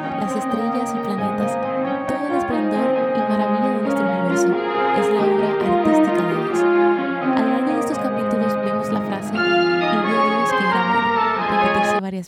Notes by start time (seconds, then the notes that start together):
Already playing: D#3 C#5 D#5 G5
0.03 D#2 F3 C#4 A#4 C#5 G5
0.26 D#2 D#3 C4 A#4 C#5 G5
0.49 D#2 C#3 A#3 A#4 C#5 G5
0.72 D#2 A#4 C#5 G5
0.94 D#2 A#4 C#5 G5
1.17 G#1 G#2 C3 G#3 C5 D#5 G#5
1.40 G#1 C#3 A#3 C5 D#5 G#5
1.63 G#1 D#3 C4 C5 D#5 G#5
1.84 A#1 G3 C#4 A#4 C#5 G5
2.07 A#1 G3 D#4 A#4 C#5 G5
2.29 A#1 G#3 F4 A#4 C#5 G5
2.51 C2 G#3 D#4 G#4 C5 D#5 G#5
2.74 C2 D#3 C4 G#4 C5 G#5
2.96 C2 C#3 A#3 G#4 C5 G#5
3.18 C2 C3 G#3 G#4 C5 G#5
3.40 C2 G#4 C5 G#5
3.63 C2 G#4 C5 G#5
3.85 C#2 F3 C#4 A#4 F5 A#5
4.07 C#2 A#4 F5
4.30 C#2 G#3 F4 A#4 F5
4.52 C#2 C4 G#4 A#4 F5
4.73 C#2 A#4 F5
4.96 C#2 A#4 F5
5.18 D#2 D#3 A#3 G4 A#4 D#5
5.39 D#2 A#4 D#5
5.61 D#2 G#3 F4 A#4 D#5
5.84 D#2 G3 D#4 A#4 D#5
6.07 D#2 G#3 F4 A#4 D#5
6.29 D#2 A#3 G4 A#4 D#5
6.51 F2 G#3 F4 G#4 C#5 F5 G#5
6.75 F2 G#4 C#5
6.98 F2 F3 C#4 G#4 C#5
7.20 D#2 D#3 C4 G4 C#5 D#5 G5
7.44 D#2 G4 C#5 D#5
7.67 D#2 C#3 A#3 G4 C#5 D#5
7.91 G#1 G#2 C3 G#3 G#4 C5 D#5 G#5
8.00 G#2
8.08 G#2
8.16 G#1 G#2 G#4 C5 D#5
8.24 G#2
8.32 G#2
8.39 G#1 G#2 G#4 C5 D#5
8.47 G#2
8.55 G#2
8.63 G#1 G#2 C5 D#5
8.71 G#2
8.79 G#2
8.87 G#1 G#2 A#4 D#5
8.95 G#2
9.02 G#2
9.10 G#1 G#2 G#4 D#5
9.18 G#2
9.26 G#2
9.35 F1 F2 F4 G#4 F5 G#5 F6
9.81 D#4 D#5 D#6
10.04 C#4 G#4 C#5 C#6
10.49 C4 C5 C6
10.71 G1 G2 A#3 G4 A#4 A#5
11.16 A3 A4 A5
11.37 F1 F2 G#3 F4 G#4 C5 G#5 C6
11.60 C#5 C#6
11.83 D#5 C6